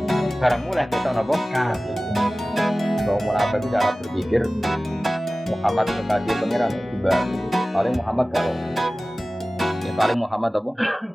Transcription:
0.08 upright bass C#2, steel-string acoustic guitar E3 A#3 C#4 F#4 F#5, five-string banjo C#4 E4 F#4
0.31 steel-string acoustic guitar C#4 F#4 C#5
0.50 upright bass B1, steel-string acoustic guitar B2 D#5
0.73 steel-string acoustic guitar B4
0.92 steel-string acoustic guitar F#3 B3 D#4 F#4, five-string banjo B3 D#4 F#4
1.14 steel-string acoustic guitar D#4 F#4
1.32 steel-string acoustic guitar F#3 B3 D#4 F#4 D#5, five-string banjo B3 D#4 F#4
1.55 steel-string acoustic guitar D#4 F#4 F#5
1.74 steel-string acoustic guitar E2 E5, upright bass E2
1.96 steel-string acoustic guitar F#5
2.15 steel-string acoustic guitar E3 G#3 B3 E4 G#5, mandolin B3 E4 B4 G#5, five-string banjo B3 E4 G#4
2.39 steel-string acoustic guitar A#5
2.56 steel-string acoustic guitar E3 G#3 B3 E4 G#5, mandolin B3 E4 B4 G#5, five-string banjo B3 E4 G#4
2.79 steel-string acoustic guitar E5
2.98 upright bass B1, steel-string acoustic guitar B2 F#5
3.20 steel-string acoustic guitar E5
3.39 steel-string acoustic guitar G#2 D#5, mandolin B3 F#4 D#5 B5, five-string banjo B3 D#4 F#4
3.62 steel-string acoustic guitar C#5
3.80 steel-string acoustic guitar F#2 D#5, mandolin B3 F#4 D#5 B5, five-string banjo B3 D#4 F#4
4.03 steel-string acoustic guitar C#5
4.21 steel-string acoustic guitar E2 B4, upright bass E2
4.44 steel-string acoustic guitar C5
4.63 steel-string acoustic guitar D#3 C#5, mandolin B3 F#4 E5 G#5, five-string banjo B3 E4 F#4
4.85 steel-string acoustic guitar D#5
5.04 steel-string acoustic guitar E3 E5, mandolin B3 F#4 E5 G#5, five-string banjo B3 E4 F#4
5.27 steel-string acoustic guitar D#5
5.46 upright bass F#2, steel-string acoustic guitar F#3 C#5
5.69 steel-string acoustic guitar A#4
5.87 upright bass G#1, steel-string acoustic guitar F#3 A#3 C#4 F#4 G#4, mandolin A#3 F#4 C#5 G#5, five-string banjo C#4 F#4
6.10 steel-string acoustic guitar G#4
6.28 upright bass A#1, steel-string acoustic guitar F#3 A#3 C#4 G#4 A#4, mandolin A#3 F#4 C#5 G#5, five-string banjo C#4 F#4
6.51 steel-string acoustic guitar C#4 G#4 B4
6.70 upright bass B1, steel-string acoustic guitar B2
7.11 steel-string acoustic guitar F#3 B3 D#4 F#4, mandolin B3 F#4 D#5 B5, five-string banjo B3 D#4 F#4
7.33 steel-string acoustic guitar D#4 F#4
7.52 steel-string acoustic guitar F#3 B3 D#4 F#4, mandolin B3 F#4 D#5 B5, five-string banjo B3 D#4 F#4
7.94 steel-string acoustic guitar E2, upright bass E2
8.34 steel-string acoustic guitar E3 G#3 B3 E4, mandolin B3 E4 B4 G#5, five-string banjo B3 E4 G#4
8.76 steel-string acoustic guitar E2 G#5, mandolin B3 E4 B4 G#5, five-string banjo B3 E4 G#4
8.99 steel-string acoustic guitar F#5
9.18 steel-string acoustic guitar F#2 E5, upright bass F#2
9.40 steel-string acoustic guitar F5
9.59 steel-string acoustic guitar E3 A#3 C#4 F#4 F#5, mandolin A#3 E4 C#5 F#5, five-string banjo C#4 E4 F#4
9.81 steel-string acoustic guitar G#5
10.00 steel-string acoustic guitar E3 A#3 C#4 F#4 A#5, mandolin A#3 E4 C#5 F#5, five-string banjo C#4 E4 F#4

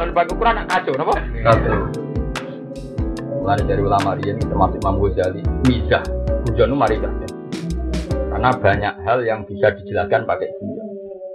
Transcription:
Already playing: sub bass F#1, felt piano E3 G3 B3 D4 E4 A4
0.29 sub bass E1, felt piano E3 G3 B3 D4 G4, closed hi-hat
0.70 clap, closed hi-hat
0.94 cross-stick
1.12 sub bass G1, closed hi-hat
1.52 sub bass A1, felt piano E3 A3 B3 C4 G4, kick, closed hi-hat
1.94 closed hi-hat
2.15 sub bass G1, felt piano E3 A3 B3 C4 G4, kick
2.35 clap, closed hi-hat
2.76 sub bass F#1, open hi-hat
2.97 sub bass F#1, felt piano E3 A3 B3 C4 E4, kick
3.17 cross-stick, closed hi-hat
3.40 sub bass E1
3.58 sub bass E1, felt piano E3 A3 B3 C4 G4, kick, closed hi-hat
3.99 clap, closed hi-hat
4.23 cross-stick
4.40 sub bass B1, felt piano E3 A3 B3 D4 G4, kick, closed hi-hat
4.82 sub bass B1, closed hi-hat
5.24 closed hi-hat
5.45 sub bass D2, felt piano E3 A3 B3 D4 F#4, kick
5.65 clap, closed hi-hat
6.05 sub bass B1, closed hi-hat
6.27 felt piano E3 A3 B3 D4 G4, kick
6.47 cross-stick, closed hi-hat
6.87 sub bass A1, felt piano E3 A3 B3 D4 F#4, closed hi-hat
6.96 felt piano G4
7.28 closed hi-hat
7.52 snare
7.70 sub bass B1, closed hi-hat
7.94 snare
8.10 sub bass C2, felt piano D#3 G3 C4 D4 G4, kick, closed hi-hat
8.52 closed hi-hat
8.73 sub bass B1, felt piano D#3 G3 C4 D4 A4, kick

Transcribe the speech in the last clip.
Kalau dipakai ukuran kacau, apa? Kacau. Mulai dari ulama riyen termasuk Imam Ghazali, mizah. Guyon itu mari cerdas. Karena banyak hal yang bisa dijelaskan pakai guyon.